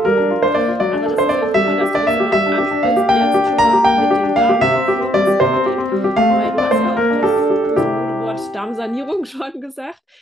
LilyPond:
\new Staff \with { instrumentName = "Grand piano" } { \time 6/8 \key g \dorian \tempo 4. = 78 << { bes'8. c''16 d''8 d''8. c''16 d''8 | e''8. d''16 e''8 e''4 f''8 | \key c \mixolydian g''4 bes''8 g''4 f''8 | e''4 d''8 c''8 r4 |
f''8. d''16 c''8 bes'8 a'4 | g'2~ g'8 r8 | } \\ { g16 d'16 f'16 d'16 bes16 f'16 fis16 d'16 a'16 d'16 c'16 a'16 | g16 d'16 g'16 d'16 bes16 g'16 g16 d'16 g'16 d'16 bes16 g'16 | bes16 d'16 g'16 d'16 bes16 g'16 bes16 d'16 g'16 d'16 bes16 g'16 | c16 c'16 g'16 c'16 g16 g'16 c16 c'16 g'16 c'16 g16 g'16 |
a16 c'16 f'16 c'16 a16 f'16 bes16 d'16 g'16 d'16 g'16 d'16 | <c e'>4. r4. | } >> }